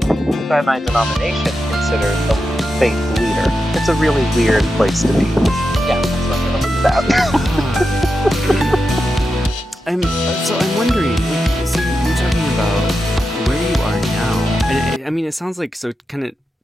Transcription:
Already playing: A4
0.02 D2 A3 C4 F4 C5, kick, closed hi-hat
0.16 C4 F4 C5
0.31 D3 A3 C4 F4 C5
0.60 A3 C4 F4 C5
0.75 C4 F4 C5
0.87 D2 D3 A3 D4 F4 A4 C5, kick, crash
1.03 D4 F4 A4
1.15 D2 D5, kick
1.31 D4 F4 A4
1.44 D3 A3 D4 F4 A4, snare, open hi-hat
1.73 D3 A3 D4 F4 A4 F5
1.88 D4 F4 A4
2.02 A1, open hi-hat
2.16 D4 F4 A4
2.31 D2 A3 D4 F4 A4, kick, snare
2.59 D3 A3 D4 F4 A4 F5, snare, open hi-hat
2.89 A3 D4 F4 A4
3.16 A1 A2 E3 A3 C4 E4 A4 A5, kick, open hi-hat
3.31 A3 C4 E4 A4
3.45 A1, kick
3.61 A3 C4 E4 A4
3.74 A2 E3 A3 C4 E4 A4 A5, snare, open hi-hat
4.04 A2 E3 A3 C4 E4 A4
4.17 A3 C4 E4 A4
4.32 open hi-hat
4.45 A3 C4 E4 A4
4.60 A1 A3 C4 E4 A4, kick, snare
4.75 A3 C4 E4 A4
4.88 A2 E3 A3 C4 E4 A4, snare, open hi-hat
5.17 A3 C4 E4 A4
5.45 F1 F2 C3 F3 A3 C4 F4 A4 C5, kick, open hi-hat, tambourine
5.61 C4 F4 A4
5.74 F1 D5, kick, tambourine
5.89 C4 F4 A4
6.03 F3 A3 C4 F4 A4, snare, open hi-hat, tambourine
6.31 C3 F3 A3 C4 F4 A4, tambourine
6.35 F2
6.61 C2 E5, open hi-hat, tambourine
6.74 C4 F4 A4
6.88 F1 A3 C4 F4 A4 F5, kick
7.03 C4 F4 A4
7.17 F3 A3 C4 F4 A4, snare, open hi-hat, tambourine
7.45 G1 G2 D3 G3 B3 D4 G4 B4, kick, tambourine
7.74 G3 D4 G4 B4 G5, open hi-hat
7.90 D4 G4 B4
8.03 G1, kick, tambourine
8.18 D4 G4 B4
8.31 G2 D3 G3 D4 G4 B4, snare, open hi-hat, tambourine
8.35 B3
8.61 G3 D4 G4 B4 A5, tambourine
8.74 D4 G4 B4
8.88 B1 B2 F#3 A3 D#4 F#4 B4, open hi-hat, tambourine
9.04 A3 D#4 F#4 B4
9.17 B1 A3 D#4 F#4 B4, kick, snare, tambourine
9.32 A3 D#4 F#4 B4
9.45 kick, crash
10.02 E2 B2 E3 G#3 B3 E4 G#4 B4 E5 B5 E6, kick, crash, tambourine
10.32 B3 E4 G#4 B4, tambourine
10.46 G#3 B3 E4 G#4 B4, tambourine
10.50 E3
10.60 E2 B2 E3 G#3 B3 E4 G#4 B4, snare, open hi-hat, tambourine
10.75 E4 G#4 B4, tambourine
10.89 E2 E3 G#3 B3 E4 E5, kick, tambourine
11.03 E3 G#3 B3 E4 G#4 B4
11.17 E3, kick, open hi-hat
11.31 E3 G#3 B3 E4 G#4 B4
11.44 B1 E3 G#3 B3, kick, tambourine
11.48 E4
11.59 E4 G#4 B4, muted overdriven electric guitar stroke
11.73 E2 B2 E3 G#3 B3 E4 G#4 B4, snare, open hi-hat, tambourine
11.77 G#5
11.90 E4 G#4 B4
12.03 B3 E4 G#4 B4 A5, muted overdriven electric guitar stroke, tambourine
12.17 E3 G#3 B3 E4
12.31 A1 A2 E3 A3 B3 E4 A4 B4 E5, kick, open hi-hat, tambourine
12.61 A3 E4 A4 B4, tambourine
12.75 A3 B3 E4 A4 B4, tambourine
12.89 A2 E3 A3 B3 E4 A4 B4, snare, open hi-hat, tambourine
13.05 A3 E4 A4 B4, tambourine
13.18 E2 E3 A3 B3 E4 B4, kick, tambourine
13.22 A4
13.34 A3 B3 E4 A4 B4
13.46 A1, kick, open hi-hat
13.62 A3 B3 E4 A4 B4
13.74 A1 E3 A3 B3 E4 E5, kick, tambourine
13.90 A3 E4 A4 B4 G#5, muted overdriven electric guitar stroke, tambourine
14.03 A2 E3 A3 B3 E4 A4 B4 A5, snare, open hi-hat, tambourine
14.21 A3 E4 A4 B4
14.33 A3 E4 A4 B4, muted overdriven electric guitar stroke, tambourine
14.47 A3 B3 E4
14.60 E2 B2 E3 G#3 E4 G#4 B4 E5 G#5 E6, kick, open hi-hat, tambourine
14.64 B3 E4 G#4 B4
14.91 B3 E4 G#4, tambourine

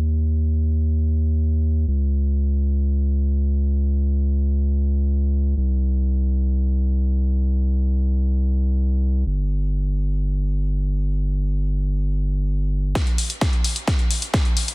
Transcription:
Already playing: D#2
1.88 C#2
5.57 C2
9.26 G1
12.95 kick, snare, closed hi-hat
13.07 closed hi-hat
13.18 open hi-hat
13.30 closed hi-hat
13.41 kick, snare, closed hi-hat
13.53 closed hi-hat
13.64 open hi-hat
13.76 closed hi-hat
13.87 kick, snare, closed hi-hat
13.99 closed hi-hat
14.11 open hi-hat
14.22 closed hi-hat
14.34 kick, snare, closed hi-hat
14.45 closed hi-hat
14.57 open hi-hat
14.68 closed hi-hat

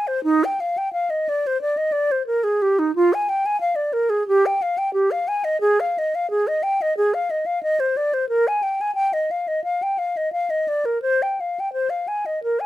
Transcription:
0.07 C5
0.24 D#4
0.44 G5
0.60 F5
0.78 G5
0.93 F5
1.10 D#5
1.29 D5
1.47 C5
1.61 D5
1.77 D#5
1.92 D5
2.12 C5
2.27 A#4
2.44 G#4
2.62 G4
2.79 D#4
2.95 F4
3.14 G#5
3.29 G5
3.46 G#5
3.61 F5
3.76 D5
3.93 A#4
4.10 G#4
4.28 G4
4.46 G5
4.62 F5
4.78 G5
4.94 G4
5.11 F5
5.28 G#5
5.44 D#5
5.61 G#4
5.80 F5
5.98 D#5
6.15 F5
6.30 G#4
6.48 D#5
6.63 G5
6.82 D#5
6.97 G#4
7.14 F5
7.30 D#5
7.46 F5
7.63 D#5
7.80 C5
7.97 D5
8.14 C5
8.29 A#4
8.48 G#5
8.63 G5
8.81 G#5
8.95 G5
9.13 D#5
9.31 F5
9.48 D#5
9.64 F5
9.83 G5
9.98 F5
10.17 D#5
10.33 F5
10.50 D#5
10.68 D5
10.85 A#4
11.02 C5
11.22 G5
11.40 F5
11.60 G5
11.73 C5
11.90 F5
12.08 G#5
12.26 D#5
12.44 A#4
12.60 G#5

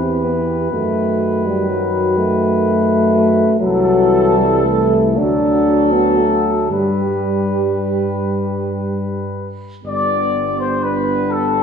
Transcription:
Already playing: E2 E3 G4 B4
0.00 C4
0.24 B3
0.72 F#2 D#3 A3 F#4
1.46 G3
1.69 F#3
2.18 A3
3.60 C2 E3 F#3 A4
4.37 G3
4.64 A3
5.16 D2 F#3 D4 F#4 A4
5.92 B3
6.17 A3
6.70 G2 G3 G4 B4
9.83 G1 G3 B3 D4 D5
10.58 C5
10.81 B4
11.29 A4

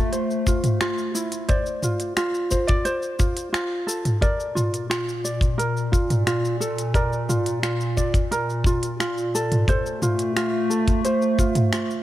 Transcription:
Already playing: A3 F4 A4 C5
0.12 C5, closed hi-hat, cabasa
0.30 cabasa
0.47 F4, kick, cabasa
0.64 closed hi-hat, mid tom, cabasa
0.81 F4, finger snap, closed hi-hat, cabasa
0.98 cabasa
1.15 E4, cabasa
1.32 closed hi-hat, cabasa
1.49 C5 D5, kick, closed hi-hat, cabasa
1.66 cabasa
1.83 F4, mid tom, cabasa
2.00 closed hi-hat, cabasa
2.17 F4, finger snap, closed hi-hat, cabasa
2.34 cabasa
2.51 C5, kick, cabasa
2.67 D5, kick, closed hi-hat, cabasa
2.85 C5, closed hi-hat, cabasa
3.02 cabasa
3.19 F4, kick, cabasa
3.37 closed hi-hat, cabasa
3.53 F4, finger snap, closed hi-hat, cabasa
3.87 A4, cabasa
4.05 closed hi-hat, mid tom, cabasa
4.21 A#2 A#4 D5, kick, closed hi-hat, cabasa
4.40 cabasa
4.55 F4, mid tom, cabasa
4.74 closed hi-hat, cabasa
4.90 F4, finger snap, closed hi-hat, cabasa
5.09 cabasa
5.25 D5, cabasa
5.41 kick, closed hi-hat, cabasa
5.58 A#4, closed hi-hat, cabasa
5.77 cabasa
5.92 F4, kick, cabasa
6.10 closed hi-hat, mid tom, cabasa
6.27 F4, finger snap, closed hi-hat, cabasa
6.45 cabasa
6.60 A4, cabasa
6.78 closed hi-hat, cabasa
6.94 A#4 D5, kick, closed hi-hat, cabasa
7.13 cabasa
7.29 F4, mid tom, cabasa
7.46 closed hi-hat, cabasa
7.63 F4, finger snap, closed hi-hat, cabasa
7.81 cabasa
7.97 D5, kick, cabasa
8.14 kick, closed hi-hat, cabasa
8.31 A#4, closed hi-hat, cabasa
8.50 cabasa
8.64 F4, kick, cabasa
8.83 closed hi-hat, cabasa
9.00 F4, finger snap, closed hi-hat, cabasa
9.18 cabasa
9.35 A4, cabasa
9.52 closed hi-hat, mid tom, cabasa
9.68 A3 A4 C5, kick, closed hi-hat, cabasa
9.86 cabasa
10.02 F4, mid tom, cabasa
10.19 closed hi-hat, cabasa
10.36 F4, finger snap, closed hi-hat, cabasa
10.70 A4, cabasa
10.88 kick, closed hi-hat, cabasa
11.05 C5, closed hi-hat, cabasa
11.22 cabasa
11.39 F4, kick, cabasa
11.55 closed hi-hat, mid tom, cabasa
11.73 F4, finger snap, closed hi-hat, cabasa
11.90 cabasa

